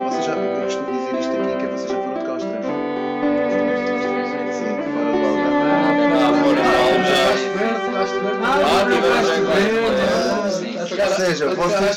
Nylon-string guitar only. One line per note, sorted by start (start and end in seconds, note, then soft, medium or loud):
0.00 0.58 C3 soft
0.00 0.17 G3 soft
0.00 0.26 G4 soft
0.11 0.52 E4 soft
0.37 0.77 G3 soft
0.62 1.03 C4 soft
0.88 1.28 G4 soft
1.14 1.54 E4 soft
1.39 2.22 G3 soft
1.90 2.31 G4 soft
2.16 2.58 E4 soft
2.42 2.69 G3 soft
2.68 4.81 D3 soft
2.96 3.40 G4 soft
3.23 3.67 D4 soft
3.51 4.37 G3 soft
4.05 4.48 G4 soft
4.31 4.74 D4 soft
4.59 4.86 G3 soft
4.86 7.18 D3 soft
5.13 5.59 F#4 soft
5.43 5.88 C4 soft
5.71 6.65 F#3 soft
6.29 6.77 F#4 soft
6.61 7.09 C4 soft
6.90 7.22 F#3 soft
7.22 9.68 G2 soft
7.55 8.06 G4 soft
7.87 8.38 B3 soft
8.19 9.20 G3 soft
8.82 9.32 G4 soft
9.13 9.64 B3 soft
9.45 9.68 G3 soft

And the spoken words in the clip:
Vocês já, eu costumo dizer isto aqui, que é vocês já foram tocar ao estrangeiro. Aos três. Ao estrangeiro. Sim, Yeah. fora do Sim, Algarve. fora do Ah, Algarve. Ah, fora do Ah, Algarve. sim, Verde, sim. Castro Verde. Ah, Ah, quase- Verde, Ah, ah, Ou seja, vocês.